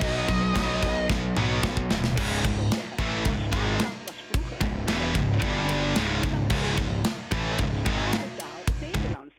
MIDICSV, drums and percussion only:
0, 0, Header, 1, 2, 480
1, 0, Start_track
1, 0, Key_signature, 4, "minor"
1, 0, Tempo, 541028
1, 12, Time_signature, 4, 2, 24, 8
1, 8124, End_track
2, 0, Start_track
2, 0, Title_t, "Drums"
2, 12, Note_on_c, 9, 36, 115
2, 12, Note_on_c, 9, 49, 87
2, 101, Note_off_c, 9, 36, 0
2, 101, Note_off_c, 9, 49, 0
2, 253, Note_on_c, 9, 36, 86
2, 255, Note_on_c, 9, 49, 56
2, 342, Note_off_c, 9, 36, 0
2, 344, Note_off_c, 9, 49, 0
2, 493, Note_on_c, 9, 36, 113
2, 499, Note_on_c, 9, 49, 77
2, 501, Note_on_c, 9, 38, 117
2, 582, Note_off_c, 9, 36, 0
2, 588, Note_off_c, 9, 49, 0
2, 590, Note_off_c, 9, 38, 0
2, 733, Note_on_c, 9, 36, 74
2, 735, Note_on_c, 9, 49, 57
2, 821, Note_off_c, 9, 36, 0
2, 824, Note_off_c, 9, 49, 0
2, 971, Note_on_c, 9, 36, 106
2, 975, Note_on_c, 9, 38, 67
2, 1060, Note_off_c, 9, 36, 0
2, 1064, Note_off_c, 9, 38, 0
2, 1211, Note_on_c, 9, 47, 75
2, 1300, Note_off_c, 9, 47, 0
2, 1450, Note_on_c, 9, 36, 113
2, 1450, Note_on_c, 9, 38, 93
2, 1538, Note_off_c, 9, 36, 0
2, 1538, Note_off_c, 9, 38, 0
2, 1570, Note_on_c, 9, 36, 83
2, 1658, Note_off_c, 9, 36, 0
2, 1691, Note_on_c, 9, 38, 101
2, 1780, Note_off_c, 9, 38, 0
2, 1808, Note_on_c, 9, 38, 96
2, 1897, Note_off_c, 9, 38, 0
2, 1929, Note_on_c, 9, 57, 126
2, 1930, Note_on_c, 9, 36, 110
2, 2017, Note_off_c, 9, 57, 0
2, 2018, Note_off_c, 9, 36, 0
2, 2170, Note_on_c, 9, 36, 85
2, 2171, Note_on_c, 9, 51, 74
2, 2258, Note_off_c, 9, 36, 0
2, 2260, Note_off_c, 9, 51, 0
2, 2410, Note_on_c, 9, 51, 98
2, 2412, Note_on_c, 9, 38, 115
2, 2499, Note_off_c, 9, 51, 0
2, 2501, Note_off_c, 9, 38, 0
2, 2648, Note_on_c, 9, 36, 97
2, 2648, Note_on_c, 9, 51, 70
2, 2737, Note_off_c, 9, 36, 0
2, 2737, Note_off_c, 9, 51, 0
2, 2884, Note_on_c, 9, 51, 104
2, 2888, Note_on_c, 9, 36, 92
2, 2973, Note_off_c, 9, 51, 0
2, 2977, Note_off_c, 9, 36, 0
2, 3128, Note_on_c, 9, 51, 78
2, 3129, Note_on_c, 9, 36, 107
2, 3217, Note_off_c, 9, 51, 0
2, 3218, Note_off_c, 9, 36, 0
2, 3367, Note_on_c, 9, 51, 100
2, 3370, Note_on_c, 9, 38, 114
2, 3456, Note_off_c, 9, 51, 0
2, 3459, Note_off_c, 9, 38, 0
2, 3616, Note_on_c, 9, 51, 71
2, 3705, Note_off_c, 9, 51, 0
2, 3851, Note_on_c, 9, 36, 103
2, 3855, Note_on_c, 9, 51, 96
2, 3940, Note_off_c, 9, 36, 0
2, 3944, Note_off_c, 9, 51, 0
2, 4089, Note_on_c, 9, 51, 72
2, 4090, Note_on_c, 9, 36, 92
2, 4178, Note_off_c, 9, 51, 0
2, 4179, Note_off_c, 9, 36, 0
2, 4330, Note_on_c, 9, 51, 96
2, 4332, Note_on_c, 9, 38, 109
2, 4418, Note_off_c, 9, 51, 0
2, 4421, Note_off_c, 9, 38, 0
2, 4569, Note_on_c, 9, 36, 81
2, 4570, Note_on_c, 9, 51, 62
2, 4658, Note_off_c, 9, 36, 0
2, 4658, Note_off_c, 9, 51, 0
2, 4806, Note_on_c, 9, 51, 94
2, 4809, Note_on_c, 9, 36, 111
2, 4895, Note_off_c, 9, 51, 0
2, 4897, Note_off_c, 9, 36, 0
2, 5047, Note_on_c, 9, 51, 72
2, 5136, Note_off_c, 9, 51, 0
2, 5286, Note_on_c, 9, 51, 102
2, 5289, Note_on_c, 9, 38, 114
2, 5375, Note_off_c, 9, 51, 0
2, 5377, Note_off_c, 9, 38, 0
2, 5530, Note_on_c, 9, 51, 82
2, 5531, Note_on_c, 9, 36, 94
2, 5619, Note_off_c, 9, 51, 0
2, 5620, Note_off_c, 9, 36, 0
2, 5765, Note_on_c, 9, 57, 97
2, 5770, Note_on_c, 9, 36, 103
2, 5854, Note_off_c, 9, 57, 0
2, 5859, Note_off_c, 9, 36, 0
2, 6010, Note_on_c, 9, 51, 78
2, 6012, Note_on_c, 9, 36, 89
2, 6099, Note_off_c, 9, 51, 0
2, 6100, Note_off_c, 9, 36, 0
2, 6251, Note_on_c, 9, 51, 103
2, 6253, Note_on_c, 9, 38, 112
2, 6339, Note_off_c, 9, 51, 0
2, 6342, Note_off_c, 9, 38, 0
2, 6489, Note_on_c, 9, 51, 73
2, 6493, Note_on_c, 9, 36, 95
2, 6578, Note_off_c, 9, 51, 0
2, 6582, Note_off_c, 9, 36, 0
2, 6729, Note_on_c, 9, 51, 102
2, 6734, Note_on_c, 9, 36, 90
2, 6818, Note_off_c, 9, 51, 0
2, 6823, Note_off_c, 9, 36, 0
2, 6972, Note_on_c, 9, 51, 81
2, 6975, Note_on_c, 9, 36, 100
2, 7061, Note_off_c, 9, 51, 0
2, 7064, Note_off_c, 9, 36, 0
2, 7211, Note_on_c, 9, 51, 104
2, 7214, Note_on_c, 9, 38, 113
2, 7300, Note_off_c, 9, 51, 0
2, 7303, Note_off_c, 9, 38, 0
2, 7451, Note_on_c, 9, 51, 81
2, 7540, Note_off_c, 9, 51, 0
2, 7696, Note_on_c, 9, 36, 101
2, 7696, Note_on_c, 9, 51, 99
2, 7785, Note_off_c, 9, 36, 0
2, 7785, Note_off_c, 9, 51, 0
2, 7936, Note_on_c, 9, 51, 69
2, 7937, Note_on_c, 9, 36, 90
2, 8025, Note_off_c, 9, 51, 0
2, 8026, Note_off_c, 9, 36, 0
2, 8124, End_track
0, 0, End_of_file